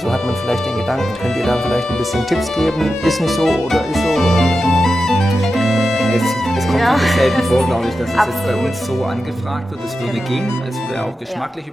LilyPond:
<<
  \new Staff \with { instrumentName = "Violin" } { \time 3/4 \key d \mixolydian \tempo 4 = 130 d''2 c''8 e''8 | d''4. fis''8 e''16 d''8 c''16 | b'8 c''8 d''8 e''8 fis''8 e''8 | \key c \major d''8 f''8 a''8 b''8 a''16 g''8 f''16 |
e''4. b''8 a''16 g''8 f''16 | d''4. a''8 g''8 e''8 | e''4 d''4 r4 | c''16 e''16 c''16 e''16 c''16 e''16 c''16 e''16 c''16 e''16 c''16 e''16 | }
  \new Staff \with { instrumentName = "Violin" } { \time 3/4 \key d \mixolydian b'4 a'4 g'4 | fis'4 b'4 a'4 | cis''4 b'4 a'4~ | \key c \major a'2 b'4 |
c''2 a'4 | b'2 c''4 | b'2~ b'8 r8 | e''8 f''8 g''8 b''8 a''8 g''8 | }
  \new Staff \with { instrumentName = "Viola" } { \time 3/4 \key d \mixolydian a'8 a'8 a'8 a'8 b'8 b'8 | fis'8 fis'8 fis'8 fis'8 fis'8 fis'8 | e'8 e'8 e'8 e'8 d'8 d'8 | \key c \major c'8 c'8 c'8 c'8 b8 b8 |
c'8 c'8 c'8 c'8 c'8 c'8 | b8 b8 b8 b8 c'8 c'8 | b8 b8 b8 b8 b8 b8 | e'16 g'16 e'16 g'16 e'16 g'16 e'16 g'16 e'16 g'16 e'16 g'16 | }
  \new Staff \with { instrumentName = "Cello" } { \clef bass \time 3/4 \key d \mixolydian fis,8 fis,8 fis,8 fis,8 g,8 g,8 | d,8 d,8 d,8 d,8 d,8 d,8 | cis,8 cis,8 cis,8 cis,8 d,8 d,8 | \key c \major f,4 f,4 g,4 |
a,4 a,4 f,4 | f,4 f,4 e,4 | g,4 g,4 g,4 | c2. | }
>>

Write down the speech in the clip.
So hat man vielleicht den Gedanken. Könnt ihr da vielleicht ein bisschen Tipps geben? Ist nicht so oder ist so oder wie auch immer? Ja, es, es, kommt ja. wirklich selten vor, glaube ich, dass es Absolut. jetzt bei uns so angefragt wird. Es würde genau. gehen, es wäre auch geschmacklich ja.